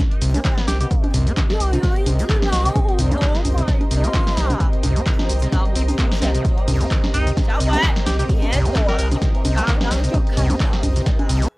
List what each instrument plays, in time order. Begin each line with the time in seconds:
Already playing: analog synth pad C4 G4 A#4 D#5, ambient pad G4 C5
0.11 ambient pad D#5, closed hi-hat
0.22 analog synth bass C2, acid bass C3, open hi-hat, shaker
0.34 acid bass C4, closed hi-hat, high conga, shaker
0.45 acid bass D#3, kick, clap, closed hi-hat, shaker
0.50 ambient pad A#5
0.58 snare, closed hi-hat
0.68 analog synth bass C2, alto saxophone G4, snare, open hi-hat, high conga, shaker
0.81 acid bass C3, alto saxophone G4, closed hi-hat, shaker
0.91 acid bass C3, kick, closed hi-hat, shaker
1.04 closed hi-hat, high conga
1.14 analog synth bass C2, acid bass C3, mid tom, open hi-hat, shaker
1.27 acid bass C4, closed hi-hat, shaker
1.37 acid bass D#3, kick, clap, closed hi-hat, high conga, shaker
1.50 snare, closed hi-hat
1.60 analog synth bass C2, open hi-hat, shaker
1.73 acid bass C3, closed hi-hat, high conga, shaker
1.83 acid bass C3, kick, snare, closed hi-hat, shaker
1.96 closed hi-hat
2.06 analog synth bass C2, acid bass C3, open hi-hat, high conga, shaker
2.19 acid bass C4, closed hi-hat, shaker
2.29 acid bass D#3, kick, clap, closed hi-hat, shaker
2.42 snare, closed hi-hat, high conga
2.53 analog synth bass C2, snare, open hi-hat, shaker
2.65 acid bass C3, closed hi-hat, shaker
2.76 acid bass C3, kick, closed hi-hat, high conga, shaker
2.89 closed hi-hat
2.99 analog synth bass C2, acid bass C3, mid tom, open hi-hat, shaker
3.12 acid bass C4, closed hi-hat, high conga, shaker
3.22 acid bass D#3, kick, clap, closed hi-hat, shaker
3.35 snare, closed hi-hat
3.45 analog synth bass C2, mid tom, open hi-hat, high conga, shaker
3.58 acid bass C3, closed hi-hat, shaker
3.68 acid bass C3, kick, snare, closed hi-hat, shaker
3.81 closed hi-hat, high conga
3.91 analog synth bass C2, acid bass C3, open hi-hat, shaker
4.04 acid bass C4, closed hi-hat, shaker
4.14 acid bass D#3, kick, clap, closed hi-hat, high conga, shaker
4.27 snare, closed hi-hat
4.37 analog synth bass C2, snare, open hi-hat, shaker
4.50 acid bass C3, closed hi-hat, high conga, shaker
4.60 acid bass C3, kick, closed hi-hat, shaker
4.73 closed hi-hat
4.83 analog synth bass C2, acid bass C3, mid tom, open hi-hat, high conga, shaker
4.96 acid bass C4, closed hi-hat, shaker
5.06 acid bass D#3, kick, clap, closed hi-hat, shaker
5.19 snare, closed hi-hat, high conga
5.29 analog synth bass C2, open hi-hat, shaker
5.42 acid bass C3, closed hi-hat, shaker
5.52 acid bass C3, kick, snare, closed hi-hat, high conga, shaker
5.65 closed hi-hat
5.76 analog synth bass C2, acid bass C4, open hi-hat, shaker
5.88 closed hi-hat, high conga, shaker
5.99 acid bass C4, kick, clap, closed hi-hat, shaker
6.12 snare, closed hi-hat
6.22 analog synth bass C2, acid bass C4, snare, open hi-hat, high conga, shaker
6.35 acid bass C3, closed hi-hat, shaker
6.45 acid bass C3, analog synth pad G5, kick, closed hi-hat, shaker
6.58 closed hi-hat
6.68 analog synth bass C2, acid bass C3, mid tom, open hi-hat, ride, high conga, shaker
6.81 acid bass C4, closed hi-hat, shaker
6.91 acid bass D#3, kick, clap, closed hi-hat, shaker
7.04 snare, closed hi-hat, high conga
7.14 analog synth bass C2, alto saxophone D#4, mid tom, open hi-hat, ride, shaker
7.27 acid bass C3, closed hi-hat, shaker
7.37 acid bass C3, kick, snare, closed hi-hat, high conga, shaker
7.50 closed hi-hat
7.60 analog synth bass C2, acid bass C3, open hi-hat, ride, shaker
7.73 acid bass C4, closed hi-hat, high conga, shaker
7.83 acid bass D#3, kick, clap, closed hi-hat, shaker
7.96 snare, closed hi-hat
8.06 analog synth bass C2, alto saxophone G4, snare, open hi-hat, ride, high conga, shaker
8.19 acid bass C3, alto saxophone G4, closed hi-hat, shaker
8.29 acid bass C3, kick, closed hi-hat, shaker
8.42 closed hi-hat, high conga
8.52 analog synth bass C2, acid bass C3, mid tom, open hi-hat, ride, shaker
8.65 acid bass C4, closed hi-hat, shaker
8.76 acid bass D#3, kick, clap, closed hi-hat, high conga, shaker
8.89 alto saxophone A#4, snare, closed hi-hat
8.99 analog synth bass C2, alto saxophone A#4, open hi-hat, ride, shaker
9.12 acid bass C3, closed hi-hat, high conga, shaker
9.22 acid bass C3, kick, snare, closed hi-hat, shaker
9.35 closed hi-hat
9.45 analog synth bass C2, acid bass C3, open hi-hat, ride, high conga, shaker
9.58 acid bass C4, closed hi-hat, shaker
9.68 acid bass D#3, kick, clap, closed hi-hat, shaker
9.81 snare, closed hi-hat, high conga
9.91 analog synth bass C2, snare, open hi-hat, ride, shaker
10.04 acid bass C3, closed hi-hat, shaker
10.14 acid bass C3, kick, closed hi-hat, high conga, shaker
10.27 closed hi-hat
10.37 analog synth bass C2, acid bass C3, mid tom, open hi-hat, ride, shaker
10.50 acid bass C4, closed hi-hat, high conga, shaker
10.60 acid bass D#3, kick, clap, closed hi-hat, shaker
10.73 snare, closed hi-hat
10.83 analog synth bass C2, mid tom, open hi-hat, ride, high conga, shaker
10.96 acid bass C3, closed hi-hat, shaker
11.06 acid bass C3, kick, snare, closed hi-hat, shaker
11.19 closed hi-hat, high conga
11.29 analog synth bass C2, acid bass C3, open hi-hat, ride, shaker
11.42 acid bass C4, closed hi-hat, shaker